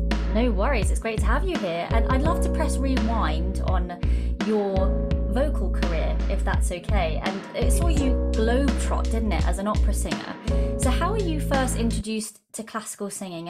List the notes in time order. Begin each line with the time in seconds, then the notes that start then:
Already playing: A1 E3 A3 B3 G#4 C#5
0.11 snare
0.82 kick
1.18 G#1, kick
1.55 snare
1.89 A1 A2 E3 B3 G#4 C#5, kick
2.10 kick
2.23 B1 F#3 B3 D#4, kick
2.27 A#4 C#5
2.97 snare
3.54 B1
3.68 kick
4.03 A#1, kick
4.41 snare
4.73 A1 E3 A3 B3, kick
4.78 G#4 C#5
5.11 A1, kick
5.83 snare
6.20 snare
6.54 kick
6.89 G#1, kick
7.26 snare
7.60 A1 A2 E3 B3 G#4 C#5, kick
7.82 kick
7.95 B1 F#3 B3 D#4, kick, closed hi-hat
7.99 A#4 C#5
8.34 closed hi-hat
8.68 snare, closed hi-hat
9.05 closed hi-hat
9.26 B1
9.39 kick, closed hi-hat
9.75 A#1, kick, closed hi-hat
10.11 snare, closed hi-hat
10.45 A1 E3 A3 B3, kick, closed hi-hat
10.49 G#4 C#5
10.83 A1, kick, closed hi-hat
11.20 closed hi-hat
11.54 snare, closed hi-hat
11.91 closed hi-hat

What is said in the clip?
No worries. It's great to have you here. And I'd love to press rewind on your vocal career, if that's okay. And it saw you globetrot, didn't it, as an opera singer? So, how were you first introduced to classical singing?